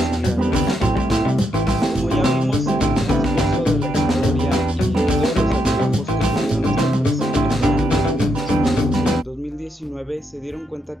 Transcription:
Already playing: E2 E3 C4 D4 G4
0.12 snare, shekere
0.24 F#3, closed hi-hat, high conga, shekere
0.37 B3 C4 D4 G4 B4, high conga
0.41 D4 G4, shekere
0.52 D3 C4 D4 G4 B4, kick, open hi-hat, low conga, shekere
0.67 E3, snare, high conga, shekere
0.80 A1 F#3 A3 C4 E4 G4 C5, muted clean electric guitar stroke, kick, closed hi-hat, shekere
0.96 G3 E4 G4 C5, kick, shekere
1.10 A2 A3 E4 G4 C5, kick, snare, closed hi-hat, shekere
1.25 C3 G3, shekere
1.38 muted fingered electric bass stroke, closed hi-hat, high conga, low conga, shekere
1.53 A1 E3 E4 G4 C5, closed hi-hat, shekere
1.67 E3 A3 E4 G4 C5, kick, snare, open hi-hat, high conga, low conga, shekere
1.80 A3 C4 E4 G4, snare, shekere
1.95 A1, closed hi-hat, shekere
2.11 A1 D3 E4 G4 C5, closed hi-hat, shekere
2.23 C3 E3 A3 E4 G4 C5, snare, closed hi-hat, high conga, shekere
2.41 shekere
2.53 D3, closed hi-hat, shekere
2.66 A3 C4 E4 G4 C5, closed hi-hat, high conga, shekere
2.81 A1 D3 A3 E4 G4 C5, kick, closed hi-hat, low conga, shekere
2.96 snare, high conga, shekere
3.08 A1 D3 B3 C4 D4 G4 B4, muted clean electric guitar stroke, kick, closed hi-hat, shekere
3.24 D4 G4 B4, kick, snare, closed hi-hat, shekere
3.38 G1 E3 C4 D4 G4 B4, kick, snare, closed hi-hat, shekere
3.53 E3, shekere
3.66 A1 D3, closed hi-hat, high conga, low conga, shekere
3.82 D4 G4 B4, closed hi-hat, shekere
3.94 E2 D3 C4 D4 G4 B4, snare, closed hi-hat, high conga, low conga, shekere
4.08 B3 C4 D4 G4, snare, closed hi-hat, shekere
4.23 E2 D3, closed hi-hat, shekere
4.39 D4 G4 B4, closed hi-hat, shekere
4.51 E3 C4 D4 G4 B4, snare, closed hi-hat, high conga, shekere
4.68 shekere
4.79 F#3, closed hi-hat, high conga, shekere
4.94 B3 C4 D4 G4 A4 B4, snare, high conga, shekere
5.08 D3 C4 D4 G4, kick, open hi-hat, low conga, shekere
5.23 E3, snare, shekere
5.36 A1 F#3 A3 C4 E4 G4 C5, kick, closed hi-hat, shekere
5.50 G3 E4 G4 C5, kick, shekere
5.65 A2 A3 E4 G4 C5, kick, snare, closed hi-hat, shekere
5.79 C3 G3, shekere
5.93 muted fingered electric bass stroke, closed hi-hat, high conga, low conga, shekere
6.08 A1 E3 E4 G4 C5, closed hi-hat, shekere
6.21 E3 A3 G4 C5, muted clean electric guitar stroke, kick, snare, open hi-hat, high conga, low conga, shekere
6.36 A3 C4 E4 G4, snare, shekere
6.49 A1, closed hi-hat, shekere
6.64 A1 D3 E4 G4 C5, closed hi-hat, high conga, shekere
6.77 C3 E3 A3 E4 C5, snare, closed hi-hat, high conga, shekere
6.93 high conga, shekere
7.06 D3, closed hi-hat, shekere
7.19 A3 C4 E4 G4 C5, snare, closed hi-hat, shekere
7.34 A1 D3 A3 E4 G4 C5, kick, closed hi-hat, shekere
7.50 snare, low conga, shekere
7.60 D3 B3 C4 D4 G4 B4, shekere
7.64 A1, kick, closed hi-hat
7.77 D4 G4 B4, kick, closed hi-hat, shekere
7.91 G1 E3 C4 D4 G4 B4, kick, snare, closed hi-hat, shekere
8.05 E3, shekere
8.19 A1 D3, closed hi-hat, high conga, low conga, shekere
8.35 D4 G4 B4, snare, closed hi-hat, shekere
8.48 E2 D3 C4 D4 G4 B4, closed hi-hat, high conga, low conga, shekere
8.63 B3 C4 D4 G4, snare, closed hi-hat, shekere
8.77 E2 D3, closed hi-hat, shekere
8.92 D4 G4 B4, snare, closed hi-hat, high conga, shekere
9.06 E3 C4 D4 G4 B4, snare, closed hi-hat, high conga, shekere

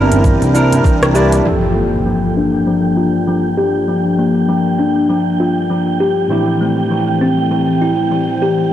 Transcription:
Already playing: G1 E3 G3 A#3 C4 D4 E4 G4 A#4 G5
0.11 closed hi-hat, djembe slap, djembe bass, cabasa
0.24 E3, kick, cabasa
0.41 C2, closed hi-hat, djembe tone, cabasa
0.54 D4 E4 A#4, cabasa
0.72 closed hi-hat, djembe tone, cabasa
0.84 E3, kick, cabasa
1.02 C2, cross-stick, closed hi-hat, djembe tone, cabasa
1.14 D4 E4 G4 D5, cabasa
1.32 closed hi-hat, cabasa
1.44 G2 F3 A#3 F4 A4 G5, impact, cabasa
1.76 A#3, cabasa
1.93 cabasa
2.06 F3, cabasa
2.36 D4, cabasa
2.54 D4, cabasa
2.66 F3, cabasa
2.97 F4, cabasa
3.14 cabasa
3.27 F3, cabasa
3.45 cabasa
3.57 G4, cabasa
3.75 cabasa
3.88 F3, cabasa
4.18 A#3, cabasa
4.36 cabasa
4.48 F3, cabasa
4.79 D4, cabasa
4.97 cabasa
5.09 F3, cabasa
5.40 F4, cabasa
5.57 cabasa
5.70 F3, cabasa
5.88 cabasa
6.00 G4, cabasa
6.18 cabasa
6.28 A2 E3 C4 E4 G4, cabasa
6.61 A3, cabasa
6.78 cabasa
6.91 E3, cabasa
6.97 A3 C4
7.21 C4, cabasa
7.39 cabasa
7.51 E3, cabasa
7.81 E4, cabasa
7.99 cabasa
8.12 E3, cabasa
8.29 cabasa
8.42 G4, cabasa
8.59 cabasa

